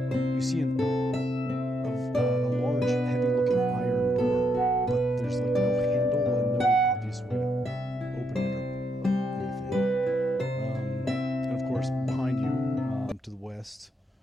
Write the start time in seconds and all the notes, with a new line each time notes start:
Already playing: C3 E4
0.11 C4 C5
0.79 C3 A4
1.13 E5
1.49 C4
1.84 A4
2.15 B2 D5
2.52 D4
2.82 B3 B4
3.50 F#3 B4
4.18 B3 A4
4.54 F#4
4.87 B2 B4
5.24 D4
5.55 G3 D5
6.25 B2
6.60 F#5
6.95 A2
7.30 B2
7.65 C3 E5
8.01 E4
8.36 G3 C5
9.04 G3 C5
9.40 G4
9.72 G3 B4
10.06 E4
10.39 C3 C5
10.75 E4
11.07 C4 E5
11.75 C3
12.08 E5
12.43 D3
12.77 C3
13.09 D5